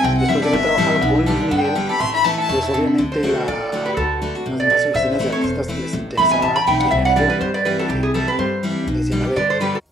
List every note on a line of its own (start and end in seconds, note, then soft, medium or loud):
0.00 0.21 C2 loud
0.00 0.15 E4 medium
0.00 0.27 A4 medium
0.00 0.17 G5 medium
0.04 0.51 C3 medium
0.04 0.40 C4 medium
0.17 0.30 F#5 loud
0.28 0.50 F#1 medium
0.28 0.42 E3 medium
0.28 0.42 G3 medium
0.28 0.42 C4 medium
0.28 0.52 E4 medium
0.28 0.41 E4 medium
0.28 0.42 E5 loud
0.42 0.54 C4 medium
0.42 0.53 E4 medium
0.42 0.76 A4 medium
0.42 0.55 D5 loud
0.53 0.74 G1 medium
0.53 1.00 G2 medium
0.53 0.89 E4 medium
0.53 1.27 E5 loud
0.67 1.00 C4 medium
0.77 0.98 A1 medium
0.77 1.01 E3 medium
0.77 1.01 G3 loud
0.77 1.02 C4 medium
0.77 1.02 E4 medium
0.77 1.02 A4 medium
0.91 1.02 E4 medium
1.02 1.35 B1 loud
1.02 1.49 B2 medium
1.02 1.37 B3 medium
1.15 1.49 G4 medium
1.26 1.50 D3 medium
1.26 1.50 G3 medium
1.26 1.51 B3 loud
1.26 1.51 G4 medium
1.26 1.62 A4 medium
1.40 1.63 D4 medium
1.50 1.84 G2 medium
1.50 1.74 D3 medium
1.50 1.87 B3 medium
1.50 1.86 G5 medium
1.64 1.98 D4 medium
1.75 1.89 D3 medium
1.75 1.89 G3 loud
1.75 1.89 B3 medium
1.75 2.00 G4 medium
1.75 1.88 G4 medium
1.89 2.01 B3 medium
1.89 2.00 G4 medium
1.89 2.00 A4 medium
1.89 2.01 B5 loud
2.00 2.33 A1 loud
2.00 2.47 A2 medium
2.00 2.36 A3 medium
2.00 2.13 C6 loud
2.14 2.23 E4 medium
2.14 2.26 B5 loud
2.24 2.48 E3 medium
2.24 2.48 A3 medium
2.24 2.49 B3 medium
2.24 2.60 E4 medium
2.24 2.49 E4 loud
2.24 2.38 A5 loud
2.38 2.72 A4 medium
2.38 2.72 A5 loud
2.49 2.82 E2 medium
2.49 2.73 B2 medium
2.49 2.85 A3 medium
2.63 2.86 E4 medium
2.74 2.98 C3 loud
2.74 2.98 A4 medium
2.87 2.98 E4 medium
2.98 3.32 D2 loud
2.98 3.22 D3 medium
3.12 3.45 A4 medium
3.12 3.45 C5 medium
3.23 3.46 D3 medium
3.23 3.47 A3 medium
3.23 3.47 D4 loud
3.23 3.47 F#4 medium
3.48 3.81 A1 medium
3.48 3.95 A2 medium
3.48 3.83 A4 medium
3.48 3.83 D5 medium
3.72 3.96 D3 medium
3.72 3.96 A3 medium
3.72 3.96 D4 medium
3.72 3.96 F#4 medium
3.86 3.96 G4 medium
3.86 3.96 B4 medium
3.97 4.30 D2 loud
3.97 4.20 D3 medium
3.97 4.20 F#4 medium
3.97 4.20 A4 medium
4.22 4.35 D3 medium
4.22 4.35 A3 medium
4.22 4.35 D4 medium
4.22 4.34 F#4 medium
4.35 4.46 D4 medium
4.35 4.46 F#4 medium
4.46 4.79 A1 medium
4.46 4.69 C3 medium
4.60 4.93 A4 medium
4.60 4.93 D5 medium
4.70 4.94 B2 medium
4.94 5.28 A1 loud
4.94 5.42 A2 medium
4.94 5.30 C5 medium
4.94 5.31 E5 medium
5.19 5.32 E3 medium
5.19 5.33 A3 medium
5.19 5.33 C4 medium
5.19 5.31 E4 medium
5.32 5.44 C4 medium
5.32 5.43 E4 medium
5.32 5.45 A4 medium
5.32 5.45 C#5 medium
5.44 5.77 E1 medium
5.44 5.91 E2 medium
5.44 5.69 A4 medium
5.44 5.69 C5 medium
5.68 5.92 E3 medium
5.68 5.92 A3 medium
5.68 5.92 C4 medium
5.68 5.93 E4 loud
5.93 6.10 A1 loud
5.93 6.40 A2 medium
6.17 6.39 G1 medium
6.17 6.41 E3 medium
6.17 6.42 A3 medium
6.17 6.42 C4 loud
6.17 6.42 E4 medium
6.17 6.30 E5 medium
6.17 6.31 B5 loud
6.31 6.42 E5 medium
6.31 6.42 G#5 loud
6.42 6.63 A1 medium
6.42 6.89 E2 medium
6.42 6.54 E5 medium
6.42 6.55 A5 medium
6.55 6.66 G5 medium
6.55 6.66 B5 loud
6.67 6.88 B1 medium
6.67 6.90 E3 medium
6.67 6.90 A3 medium
6.67 6.91 C4 medium
6.67 6.91 E4 medium
6.67 6.79 E5 medium
6.67 6.80 G5 medium
6.80 6.90 D5 medium
6.80 6.90 F#5 medium
6.91 7.24 C2 medium
6.91 7.38 C3 medium
6.91 7.04 C5 medium
6.91 7.04 E5 medium
7.04 7.15 D5 medium
7.04 7.16 F#5 loud
7.15 7.39 E3 medium
7.15 7.40 G3 medium
7.15 7.40 C4 medium
7.15 7.40 E4 medium
7.15 7.28 G4 medium
7.15 7.29 D5 medium
7.28 7.39 G4 medium
7.28 7.40 B4 medium
7.40 7.74 G2 medium
7.40 7.88 G2 medium
7.40 7.53 G4 medium
7.40 7.54 C5 medium
7.53 7.64 B4 medium
7.53 7.65 D5 medium
7.64 7.88 E3 medium
7.64 7.89 G3 medium
7.64 7.89 C4 medium
7.64 7.89 E4 medium
7.64 7.80 G4 medium
7.64 7.78 B4 medium
7.79 7.88 F#4 medium
7.79 7.88 A4 medium
7.89 8.23 C2 loud
7.89 8.36 C3 medium
7.89 8.02 E4 medium
7.89 8.02 G4 medium
8.03 8.14 E4 medium
8.03 8.14 G#4 medium
8.14 8.27 E3 medium
8.14 8.27 G3 medium
8.14 8.28 C4 medium
8.14 8.28 E4 medium
8.14 8.26 E4 medium
8.14 8.27 A4 medium
8.28 8.39 C4 medium
8.28 8.38 E4 medium
8.28 8.39 G4 medium
8.28 8.38 B4 medium
8.38 8.71 G2 medium
8.38 8.85 G2 medium
8.38 8.63 G4 medium
8.38 8.63 C5 medium
8.63 8.86 E3 medium
8.63 8.87 G3 medium
8.63 8.87 C4 medium
8.63 8.87 E4 medium
8.87 9.20 B1 medium
8.87 9.34 B2 medium
9.11 9.25 D3 medium
9.11 9.25 G3 loud
9.11 9.25 B3 medium
9.11 9.24 G4 medium
9.25 9.37 B3 medium
9.25 9.36 G4 medium
9.36 9.69 G2 medium
9.36 9.59 D3 medium
9.36 9.49 B4 medium
9.36 9.50 D5 loud
9.50 9.60 A4 medium
9.50 9.60 C5 medium
9.60 9.81 D3 medium
9.60 9.81 G3 medium
9.60 9.81 B3 medium
9.60 9.74 G4 medium
9.60 9.81 G4 medium
9.60 9.74 B4 medium
9.74 9.81 F#4 medium
9.74 9.81 A4 medium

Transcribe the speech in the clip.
después de haber trabajado con Luis Miguel, pues obviamente la las demás oficinas de artistas les interesaba quién era yo, porque decían, a ver,